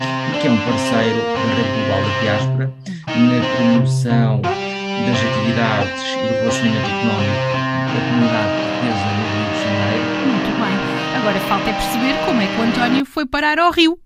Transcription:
Already playing: C3 C4
0.32 D3 D4
0.67 C3 C4
1.02 A#3 A#4
1.35 C3 C4
2.03 C3 C4
2.39 C3
3.08 D#3 D#4
3.41 C3 C4
3.76 C3
4.10 C3
4.44 G3 G4
5.12 C3 C4
5.80 C4 C5
6.48 C3 C4
6.83 G3 G4
7.18 C3 C4
7.52 C3
7.87 D#3
8.21 D#4
8.57 G3
8.91 G4
9.25 D#4
9.59 G3
9.95 D#3
10.29 C3
10.63 D#3
10.97 D#4
11.32 G3
11.67 G4
12.01 D#4
12.37 G3
12.70 D#3

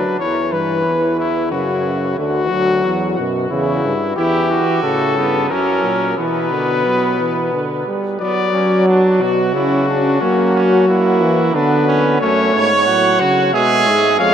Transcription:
Already playing: F#3 D4 B4
0.19 E2 E3 C#5
0.52 G2 B4
0.86 E2
1.20 E4
1.52 F#2 C#3 F#4
2.18 D2 D3 F#4
2.51 D2 F#3
2.85 E2
3.18 F#2 B2
3.50 E2 C#3 E4
3.84 G2
4.17 E2 E3 E4 G4
4.51 F#4
4.83 A2 C#3 A4
5.17 G2 B3
5.50 F#2 F#3 C#4 A#4
5.84 A#2
6.17 B2 E3 B3 B4
6.51 D3
6.86 F#3
7.19 E3
7.53 D3
7.87 G3
8.21 F#3 B3 D5
8.54 F#3 C#4
8.88 D4 F#4
9.21 B2 F#4
9.54 C#3 C#4 E4
9.88 D4
10.21 F#3 A#3 C#4
10.55 C#4
10.88 A#3 E4
11.21 E3
11.54 D3 B3 D4 B4
11.88 C#4
12.21 F#2 A3 C#4 C#5
12.54 G#2 C#5
12.87 A2 F#3 F#5
13.20 C#3 F#4
13.53 B2 G#3 G#4 E5
13.87 G#2
14.19 F2 G#3 C#5 F5

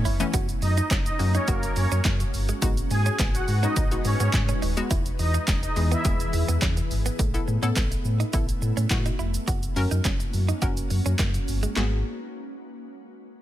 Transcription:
Already playing: A3 B3 E4
0.05 F1 E4, open hi-hat, shaker
0.20 E3 A3 B3 C#4, closed hi-hat, shaker
0.33 F#1 A#3 C#4 F#4, kick, closed hi-hat, shaker
0.49 closed hi-hat, shaker
0.62 F#2 D#4 D#5, muted clean electric guitar stroke, open hi-hat, shaker
0.77 D#4, closed hi-hat, shaker
0.91 F#1 C#4, kick, snare, clap, closed hi-hat, shaker
1.06 D#4 D#5, muted clean electric guitar stroke, closed hi-hat, shaker
1.19 F#2 F#3 A#3 C#4 F#4, open hi-hat, shaker
1.35 C#4 D#4 C#5, closed hi-hat, shaker
1.48 F#1 F#3 A#3 C#4 F#4 A#4, kick, closed hi-hat, shaker
1.63 closed hi-hat, shaker
1.76 F#2 C#4 C#5, muted clean electric guitar stroke, open hi-hat, shaker
1.92 F#2 C#4, closed hi-hat, shaker
2.05 F#2 A#3, kick, snare, clap, closed hi-hat, shaker
2.20 muted clean electric guitar stroke, closed hi-hat, shaker
2.34 G1, open hi-hat, shaker
2.49 G#3, closed hi-hat, shaker
2.62 G#1 G#3 B3 D#4 F#4 B4, kick, closed hi-hat, shaker
2.77 closed hi-hat, shaker
2.91 G#2 G#4 G#5, muted clean electric guitar stroke, open hi-hat, shaker
3.06 C#4, closed hi-hat, shaker
3.19 G#1 B3, kick, snare, clap, closed hi-hat, shaker
3.34 F#4 F#5, muted clean electric guitar stroke, closed hi-hat, shaker
3.48 G#2, open hi-hat, shaker
3.63 G#3 B3 C#4 D#4 F#4 D#5, closed hi-hat, shaker
3.76 G#1 D#4, kick, closed hi-hat, shaker
3.91 G#3 B3 D#4 F#4, closed hi-hat, shaker
4.05 G#2 C#4 C#5, muted clean electric guitar stroke, open hi-hat, shaker
4.20 G#2 B3, closed hi-hat, shaker
4.33 G#2, muted clean electric guitar stroke, kick, snare, clap, closed hi-hat, shaker
4.49 C#4, closed hi-hat, shaker
4.62 D#1 D#4, open hi-hat, shaker
4.77 G#3 B3 D#4 F#4, closed hi-hat, shaker
4.91 E1 E3 E4 G#4 B4, kick, closed hi-hat, shaker
5.06 closed hi-hat, shaker
5.19 E2 D#4 D#5, muted clean electric guitar stroke, open hi-hat, shaker
5.34 D#4, closed hi-hat, shaker
5.48 E1 C#4, kick, snare, clap, closed hi-hat, shaker
5.63 D#4 D#5, muted clean electric guitar stroke, closed hi-hat, shaker
5.76 E2 G#3 B3 E4 G#4, open hi-hat, shaker
5.91 B3 E4 E5, closed hi-hat, shaker
6.05 E1 G#3 B3 E4 G#4, kick, closed hi-hat, shaker
6.20 closed hi-hat, shaker
6.33 E2, muted clean electric guitar stroke, open hi-hat, shaker
6.48 E2 B3, closed hi-hat, shaker
6.62 E2 C#4, kick, snare, clap, closed hi-hat, shaker
6.77 muted clean electric guitar stroke, closed hi-hat, shaker
6.91 G#1, open hi-hat, shaker
7.06 B3, closed hi-hat, shaker
7.19 A1 A3 B3 E4, kick, closed hi-hat, shaker
7.34 B3 E4 A4, closed hi-hat, shaker
7.48 A2, muted clean electric guitar stroke, shaker
7.62 A2 B3 C#4 E4 A4, closed hi-hat, shaker
7.76 A1 B3, kick, snare, clap, closed hi-hat, shaker
7.91 muted clean electric guitar stroke, closed hi-hat, shaker
8.05 A2, shaker
8.20 D#4, closed hi-hat, shaker
8.33 A1 B3 E4 A4, kick, closed hi-hat, shaker
8.49 closed hi-hat, shaker
8.62 A2, muted clean electric guitar stroke, shaker
8.77 A2 C#4, closed hi-hat, shaker
8.90 A2 B3 E4 F#4, muted clean electric guitar stroke, kick, snare, clap, closed hi-hat, shaker
9.06 D#4, closed hi-hat, shaker
9.19 F1 E4, shaker
9.34 closed hi-hat, shaker
9.48 F#1 A#3 C#4 F#4, kick, closed hi-hat, shaker
9.63 closed hi-hat, shaker
9.76 F#2 C#4 F#4 A#4, muted clean electric guitar stroke, open hi-hat, shaker
9.91 F#2 D#4, closed hi-hat, shaker
10.05 F#1 C#4, kick, snare, clap, closed hi-hat, shaker
10.20 muted clean electric guitar stroke, closed hi-hat, shaker
10.33 F#2, open hi-hat, shaker
10.48 D#4, closed hi-hat, shaker
10.62 F#1 C#4 F#4 A#4, kick, closed hi-hat, shaker
10.77 closed hi-hat, shaker
10.90 F#2, muted clean electric guitar stroke, open hi-hat, shaker
11.06 F#2 C#4, closed hi-hat, shaker
11.19 F#2 A#3, kick, snare, clap, closed hi-hat, shaker
11.34 muted clean electric guitar stroke, closed hi-hat, shaker
11.48 G1, open hi-hat, shaker
11.63 G#3, closed hi-hat, shaker
11.76 G#1 G#3 B3 F#4 G#4, snare, clap

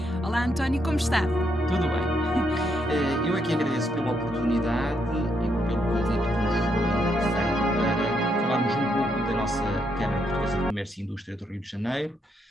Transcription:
Already playing: D#2 A#2 D#3 F#3 A#3 D#4
0.19 F#4
3.67 A#1
3.90 F3
4.57 G#3
4.79 G#4
5.83 C#4
8.46 F#1 C#3
8.82 A#3
9.07 F#3
10.61 D#4 A#4

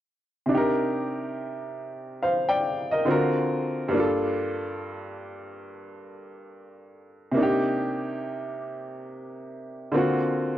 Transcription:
0.46 C3 D4
0.51 D#4 G4
0.57 A#4
2.23 C5 F5
2.49 D5 G5
2.92 A#4 D#5
3.05 D3 C4 F4
3.10 F#4 A#4
3.89 G2 A#3
3.94 D4 F4
4.00 A4
7.31 C3 A#3
7.37 D4 D#4
7.43 G4
9.92 D3 A#3 C4
9.96 F4 F#4

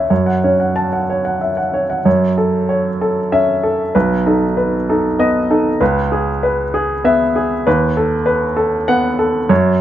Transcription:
Already playing: C#2 C#4 C#5 D#5 E5 B5
0.10 F#2 C#5
0.26 F#5
0.44 C#4 C#5
0.60 F#5
0.76 A5
0.93 F#5
1.10 C#5
1.25 F#5
1.41 E5
1.57 F#5
1.74 C#5
1.90 F#5
2.05 F#2 C#5
2.38 A4
2.69 C#5
3.01 A4
3.32 C#4 E5
3.63 A4
3.95 B1 B4
4.26 D#4 A4
4.57 B4
4.89 D#4 A4
5.19 B3 D#5
5.50 D#4 A4
5.81 C#2 B4
6.12 G#4
6.43 B4
6.74 G#4
7.04 B3 E5
7.36 G#4
7.67 D#2 B4
7.97 A4
8.26 B4
8.57 A4
8.88 B3 F#5
9.19 A4
9.49 F#2 C#5

